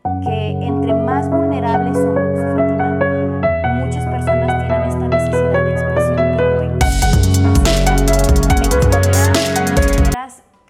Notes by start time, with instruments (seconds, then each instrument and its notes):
0.05 tine electric piano F#2, grand piano F#5
0.26 tine electric piano C#3, grand piano F#5
0.47 tine electric piano F#2
0.68 tine electric piano C#3
0.89 tine electric piano F#2, grand piano E5
1.10 tine electric piano C#3, grand piano F#5
1.31 tine electric piano C#3, grand piano E5
1.53 tine electric piano F#3
1.74 tine electric piano F#2, grand piano F#5
1.95 tine electric piano C#3, grand piano B4
2.16 tine electric piano F#2, grand piano C#5
2.37 tine electric piano C#3
2.58 tine electric piano F#2, grand piano E5
2.79 tine electric piano C#3, grand piano F#5
3.01 tine electric piano C#3, grand piano C#5
3.22 tine electric piano F#3
3.43 tine electric piano E2, grand piano E5
3.64 tine electric piano B2, grand piano F#5
3.85 tine electric piano E2
4.06 tine electric piano B2
4.27 tine electric piano E2, grand piano E5
4.48 tine electric piano B2, grand piano F#5
4.70 tine electric piano B2, grand piano E5
4.91 tine electric piano E3
5.12 tine electric piano E2, grand piano E5
5.33 tine electric piano B2, grand piano B4
5.54 tine electric piano E2, grand piano C#5
5.75 tine electric piano B2
5.96 tine electric piano E2, grand piano D5
6.17 tine electric piano B2, grand piano E5
6.38 tine electric piano B2, grand piano B4
6.60 tine electric piano E3
6.81 808-style bass F#1, tine electric piano F#2, analog synth pad F#3 G#3 C#4 G#4, grand piano F#5, kick, closed hi-hat, crash
6.92 closed hi-hat
7.02 808-style bass F#1, tine electric piano C#3, grand piano F#5, closed hi-hat
7.13 808-style bass F#2, kick, closed hi-hat
7.23 tine electric piano F#2, closed hi-hat
7.34 closed hi-hat
7.44 tine electric piano C#3
7.55 808-style bass F#1, kick, closed hi-hat
7.65 tine electric piano F#2, grand piano E5, snare, closed hi-hat
7.77 closed hi-hat
7.87 tine electric piano C#3, grand piano F#5, closed hi-hat
7.98 closed hi-hat
8.08 tine electric piano C#3, grand piano E5, closed hi-hat
8.13 closed hi-hat
8.19 closed hi-hat
8.24 closed hi-hat
8.29 808-style bass F#1, tine electric piano F#3, kick, closed hi-hat
8.36 closed hi-hat
8.43 closed hi-hat
8.50 808-style bass F#1, tine electric piano F#2, grand piano F#5, kick, closed hi-hat
8.57 closed hi-hat
8.64 closed hi-hat
8.71 808-style bass C#2, tine electric piano C#3, grand piano B4, closed hi-hat
8.82 808-style bass F#2, kick, closed hi-hat
8.92 tine electric piano F#2, grand piano C#5, closed hi-hat
9.03 closed hi-hat
9.13 tine electric piano C#3, open hi-hat
9.24 closed hi-hat
9.34 tine electric piano F#2, grand piano E5, snare, closed hi-hat
9.46 closed hi-hat
9.56 tine electric piano C#3, grand piano F#5, closed hi-hat
9.67 closed hi-hat
9.77 808-style bass F#1, tine electric piano C#3, grand piano C#5, kick, closed hi-hat
9.82 closed hi-hat
9.88 closed hi-hat
9.93 closed hi-hat
9.98 808-style bass F#1, tine electric piano F#3, kick, closed hi-hat
10.05 closed hi-hat